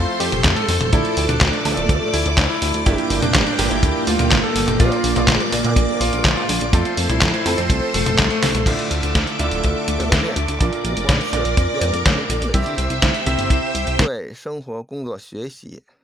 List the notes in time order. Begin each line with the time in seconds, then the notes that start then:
Already playing: F3 A3 C4 F4 A4 C5 C6
0.20 F2 G4, open hi-hat
0.32 F1, closed hi-hat, high tom
0.44 F2, kick, snare, clap, closed hi-hat
0.56 A4, closed hi-hat
0.69 F2, open hi-hat
0.81 F1, closed hi-hat, high tom
0.92 D2 F3 A3 D4 E4 A4 D5 D6, kick, closed hi-hat
1.05 closed hi-hat
1.17 D2, open hi-hat
1.29 D2 D4, closed hi-hat, high tom
1.41 D2, kick, snare, clap, closed hi-hat
1.53 closed hi-hat
1.65 D2 F3 A3 D4 A4, open hi-hat
1.77 D1, closed hi-hat
1.89 D2, kick, closed hi-hat
2.13 D2 E4, open hi-hat
2.26 D2, closed hi-hat
2.37 D2, kick, snare, clap, closed hi-hat
2.50 E4
2.62 D2, open hi-hat
2.74 D2, closed hi-hat
2.86 G1 G2 F3 A#3 D4 E4 G4 G5, kick, closed hi-hat
2.98 closed hi-hat
3.10 G1, open hi-hat
3.22 F1 D4, closed hi-hat, high tom
3.35 G1, kick, snare, clap, closed hi-hat
3.47 D4, closed hi-hat
3.59 G1 G2 F3 A#3 D4 G4, open hi-hat
3.71 G1 E4, closed hi-hat
3.83 D2, kick, closed hi-hat
4.07 D2 F4, open hi-hat
4.19 D2, closed hi-hat, high tom
4.31 G1, kick, snare, clap, closed hi-hat
4.44 A4
4.56 G1, open hi-hat
4.68 G1, closed hi-hat, high tom
4.80 A#1 A#2 A#3 D4 F4 D5 D6, kick, closed hi-hat
4.92 closed hi-hat
5.04 A#1, open hi-hat
5.16 A#1 F4, closed hi-hat, high tom
5.28 A#1, kick, snare, clap, closed hi-hat
5.40 closed hi-hat
5.52 A#1 A#2 A#3 D4 F4 D5, open hi-hat
5.64 A#2, closed hi-hat
5.76 A#1, kick, closed hi-hat
6.01 A#1 F4, open hi-hat
6.13 A#1, closed hi-hat
6.25 A#1, kick, snare, clap, closed hi-hat
6.37 F4
6.49 A#1, open hi-hat
6.61 A#1, closed hi-hat
6.73 F2 F3 A3 C4 F4 A4 C5 C6, kick, closed hi-hat
6.85 closed hi-hat
6.97 F2, open hi-hat
7.09 C2 E4, closed hi-hat, high tom
7.22 F2, kick, snare, clap, closed hi-hat
7.34 E4, closed hi-hat
7.46 F2 F3 A3 C4 A4, open hi-hat
7.58 F2 C4, closed hi-hat
7.70 C2, kick, closed hi-hat
7.94 F1 A3, open hi-hat, high tom
8.06 F1, closed hi-hat, high tom
8.18 C2, kick, snare, clap, closed hi-hat
8.30 A3, closed hi-hat
8.43 C2, snare, open hi-hat
8.55 C2, closed hi-hat, high tom
8.66 D2 D3 A3 E4 F4 A4 D5 E5 D6, kick, closed hi-hat, crash
8.79 closed hi-hat
8.91 D2, closed hi-hat
9.03 D2, closed hi-hat
9.15 D2, kick, snare, closed hi-hat
9.27 closed hi-hat
9.39 D2 D3 A3 E4 F4 D5, closed hi-hat
9.51 D1, closed hi-hat
9.64 D2, kick, closed hi-hat
9.88 D2, closed hi-hat
10.00 D2, closed hi-hat
10.12 D2, kick, snare, closed hi-hat
10.36 D2, closed hi-hat
10.48 D2, closed hi-hat
10.60 A#1 A#2 A#3 D4 F4 A#4 D5 D6, kick, closed hi-hat
10.73 closed hi-hat
10.84 A#1, closed hi-hat
10.97 F1, closed hi-hat
11.09 A#1, kick, snare, closed hi-hat
11.21 closed hi-hat
11.33 A#1 A#2 A#3 D4 F4 D5, closed hi-hat
11.45 A#1, closed hi-hat
11.57 F2, kick, closed hi-hat
11.81 F2, closed hi-hat
11.93 F2, closed hi-hat
12.06 A#1, kick, snare, closed hi-hat
12.29 A#1, closed hi-hat
12.42 A#1, closed hi-hat
12.54 C2 C3 C4 E4 G4 C5 E5 G5 E6, kick, closed hi-hat
12.66 closed hi-hat
12.78 C2, closed hi-hat
12.90 C2, closed hi-hat
13.02 C2, kick, snare, closed hi-hat
13.15 closed hi-hat
13.26 C2 C3 C4 E4 G4 E5, closed hi-hat
13.38 G1, closed hi-hat
13.50 C2, kick, closed hi-hat
13.75 C2, closed hi-hat
13.87 C2, closed hi-hat
13.99 C2, kick, snare, closed hi-hat